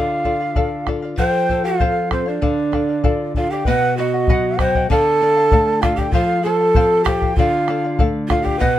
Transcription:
Already playing: D3 F4 A4 D5 F5
0.24 F4 A4 D5 F5, bombo low
0.40 D5 F5
0.56 A4 D5 F5, bombo low
0.87 F4 A4 D5 F5, bombo rim, bombo low
1.02 D5 F5
1.18 F3 A4 C5 F5 G5, bombo low
1.49 A4 C5 F5, bombo low
1.64 F4 C5 F5
1.80 C4 A4 C5 F5, bombo low
2.11 C4 A4 C5 F5, bombo rim, bombo low
2.26 D4 C5 D5 F5
2.42 D3 A4 D5 F5, bombo low
2.72 D4 A4 D5 F5, bombo rim, bombo low
2.89 D5 F5
3.04 F4 A4 D5 F5, bombo low
3.34 D4 F4 A4 D5 F5, bombo low
3.50 G4 D5 F5 G5
3.65 B2 B4 D#5 F#5, bombo low
3.97 F#4 B4 D#5 F#5
4.14 D#5 F#5
4.28 F#3 B4 D#5 F#5, bombo low
4.59 F#3 B4 C5 D#5 F#5 G5, bombo rim, bombo low
4.75 D#5 F#5, bombo low
4.90 D3 A4 D5 F5 A5, bombo low
5.22 A4 D5 F5
5.36 D5 F5
5.52 A3 A4 D5 F5, bombo low
5.82 F4 A4 D5 F5, bombo rim, bombo low
5.96 G4 F5 G5, bombo low
6.01 D5
6.11 F3 F4 A4 C5 F5, bombo low
6.42 A4 C5 F5 A5
6.61 C5 F5
6.75 C4 A4 C5 F5, bombo low
7.04 G4 A4 C5 F5 G5, bombo rim, bombo low
7.22 C5 F5, bombo low
7.35 D3 F4 A4 D5 F5, bombo low
7.68 F4 A4 D5 F5, bombo rim
7.84 D5 F5
7.99 A3 A4 D5 F5, bombo low
8.28 F4 A4 D5 F5, bombo rim, bombo low
8.42 G4 D5 F5 G5, bombo low
8.59 B2 B4 D#5 F#5, bombo low

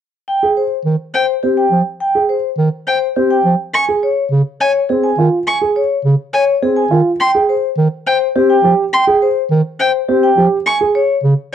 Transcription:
0.28 G5
0.42 G#4
0.57 C5
0.85 D#3
1.14 C5 G5
1.43 C4 G4
1.57 G5
1.72 F3
2.01 G5
2.15 G#4
2.29 C5
2.58 D#3
2.87 C5 G5
3.16 C4 G4
3.31 G5
3.45 F3
3.74 G#5 C#6
3.89 G#4
4.03 C#5
4.31 C#3
4.61 C#5 G#5
4.89 C4 G#4
5.03 G#5
5.18 D#3 F4
5.47 G#5 C#6
5.61 G#4
5.76 C#5
6.05 C#3
6.33 C#5 G#5
6.62 C4 G#4
6.76 G#5
6.91 D#3 F4
7.20 G5 C6
7.34 G#4
7.49 C5
7.77 D#3
8.06 C5 G5
8.35 C4 G4
8.50 G5
8.64 F3 G4
8.93 G5 C6
9.07 G#4
9.22 C5
9.51 D#3
9.80 C5 G5
10.08 C4 G4
10.23 G5
10.37 F3 G4
10.66 G#5 C#6
10.81 G#4
10.95 C#5
11.23 C#3

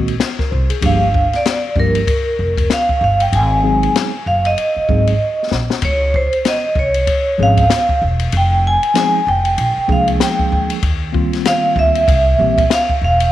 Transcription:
Already playing: A#1 D#3 G#3 A#3 C4 F#4
0.08 ride
0.20 snare, hi-hat pedal, ride
0.39 A#4, kick, snare
0.51 C2 C5
0.70 G#4, ride
0.81 G1 F3 G3 A#3 D4 G4, kick, ride
0.86 F5
1.14 kick
1.33 D5, snare, ride
1.45 snare, hi-hat pedal, ride
1.76 G1 F3 G3 A#3 D4 G4 A#4, kick
1.95 ride
2.07 kick, ride
2.39 F1
2.57 kick, ride
2.70 F5, snare, hi-hat pedal, ride
2.89 kick
3.01 G1 F5
3.20 G5, ride
3.32 G#1 G#5, ride
3.62 F#3 G#3 C4 D#4 G#4
3.83 ride
3.95 snare, hi-hat pedal, ride
4.26 F#1 F5
4.45 D#5, ride
4.58 ride
4.76 muted upright bass stroke
4.88 G#1 F#3 G#3 C4 D#4 G#4, kick
5.07 ride
5.51 A#1, snare
5.70 snare
5.82 C#2 C#5, kick, ride
6.14 C5, kick
6.33 ride
6.45 D#5, snare, hi-hat pedal, ride
6.75 C2 C#5, kick
6.94 ride
7.07 kick, ride
7.38 G#1 F3 G#3 C4 C#4 G#4
7.43 F5
7.57 kick, ride
7.70 snare, hi-hat pedal, ride
7.89 kick
8.02 E1
8.19 ride
8.32 F1, ride
8.37 G5
8.67 G#5
8.83 ride
8.94 F3 G#3 C4 D#4 G#4, snare, hi-hat pedal, ride
8.98 G#5
9.27 F1 G5
9.45 ride
9.58 A#1, ride
9.77 muted upright bass stroke
9.88 C2 F3 G#3 A#3 D4 G#4, kick
9.92 F5
10.08 ride
10.20 G5, snare, hi-hat pedal, ride
10.39 kick
10.52 D2
10.70 ride
10.82 D#2, kick, ride
11.12 D#3 G3 A#3 C4 F4, kick
11.33 snare, ride
11.45 F5, snare, hi-hat pedal, ride
11.76 D2 E5, kick
11.95 ride
12.08 C2, kick, ride
12.38 A#1 E3 G3 A#3 C4 G4
12.58 kick, ride
12.70 F5, snare, hi-hat pedal, ride
12.89 kick
13.01 E1 F5
13.20 ride

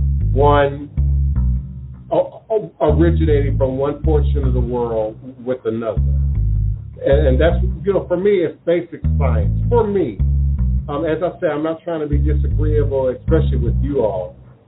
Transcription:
Already playing: C#2
0.21 G#1
0.97 C#2
1.36 B1
2.89 D#2
3.28 A1
4.04 C#2
4.43 B1
5.97 C#2
6.35 G#1
7.12 C#2
7.50 B1
9.04 D#2
9.43 A1
10.19 C#2
10.58 B1
12.12 C#2
12.51 G#1
13.28 C#2
13.66 B1

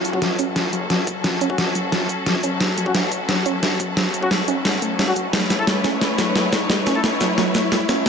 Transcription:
Already playing: F#1 F#3 C#4 F#4 A4, riser
0.05 closed hi-hat, shaker
0.13 F#3 C#4 F#4, kick
0.22 A1 F#3, snare, closed hi-hat
0.39 C#4, kick, closed hi-hat, shaker
0.56 snare, closed hi-hat
0.73 F#1 F#3, closed hi-hat, shaker
0.90 F#3, snare, closed hi-hat
1.07 kick, closed hi-hat, shaker
1.24 F#1 F#3, kick, snare, closed hi-hat
1.41 C#4, closed hi-hat, shaker
1.50 F#3 C#4 F#4, kick
1.58 snare, closed hi-hat
1.75 F#3, closed hi-hat, shaker
1.92 F#3, snare, closed hi-hat
2.09 closed hi-hat, shaker
2.26 F#3, snare, closed hi-hat
2.35 kick
2.43 F#1 C#4, closed hi-hat, shaker
2.60 F#1, kick, snare, closed hi-hat
2.78 F#3, closed hi-hat, shaker
2.86 F#3 C#4 F#4, kick
2.95 A1 F#3, snare, closed hi-hat
3.12 kick, closed hi-hat, shaker
3.29 F#3, snare, closed hi-hat
3.46 F#1 C#4, closed hi-hat, shaker
3.63 snare, closed hi-hat
3.80 F#3, kick, closed hi-hat, shaker
3.97 F#1 F#3, kick, snare, closed hi-hat
4.14 closed hi-hat, shaker
4.23 F#3 C#4 F#4, kick
4.31 F#3, snare, closed hi-hat
4.48 F#1 C#4, closed hi-hat, shaker
4.65 snare, closed hi-hat
4.82 A3, closed hi-hat, shaker
4.99 C#4, snare, closed hi-hat
5.08 F#3 C#4 F#4, kick
5.16 F#3, closed hi-hat, shaker
5.33 A1 F#3 A3 E4 B4 C#5, kick, snare, closed hi-hat
5.50 snare, closed hi-hat, shaker
5.59 A3 E4 A4, kick
5.67 C#2 G3, snare, closed hi-hat
5.84 C#4, kick, snare, closed hi-hat, shaker
6.01 snare, closed hi-hat
6.18 A1 F#3, snare, closed hi-hat, shaker
6.36 F#3, snare, closed hi-hat
6.53 kick, snare, closed hi-hat, shaker
6.70 A1 G3, kick, snare, closed hi-hat
6.87 C#4, snare, closed hi-hat, shaker
6.95 A3 E4 A4, kick
7.04 snare, closed hi-hat
7.21 F#3, snare, closed hi-hat, shaker
7.38 F#3, snare, closed hi-hat
7.55 snare, closed hi-hat, shaker
7.72 G3, snare, closed hi-hat
7.80 kick
7.89 A1 C#4, snare, closed hi-hat, shaker

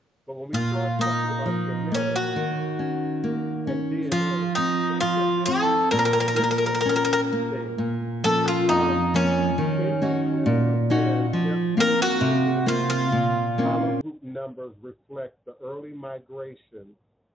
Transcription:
0.53 A#2 F4
0.99 A#3 D#4
1.46 F3
1.92 A#3 C#4
2.16 F#4
2.36 D#3
2.79 C#4
3.24 A#3
3.67 C#4
4.12 F3 F4
4.55 C4 D#4
5.00 F3 F4
5.46 C4 A4
5.91 A#2 A#4
5.99 A#4
6.05 A#4
6.13 A#4
6.20 A#4
6.28 A#4
6.36 A#3 A#4
6.44 A#4
6.51 A#4
6.58 A#4
6.66 A#4
6.75 A#4
6.81 A#4
6.85 C#4 A#4
6.96 A#4
7.05 A#4
7.13 A#4
7.33 A#3
7.78 A#2
8.24 F3 A#3 C#4 A4
8.48 F4
8.69 F2 D#4
9.14 F3 A#3 C#4
9.58 D#3
10.02 C#4 D#4 F#4
10.46 A#2
10.90 C#4 D#4 F#4
11.33 F3
11.77 A#3 C4 A#4 F5
12.02 F#4
12.21 C3
12.66 A#3 C4 F4
12.90 F4
13.12 A#2
13.58 A#3 C4 C#4

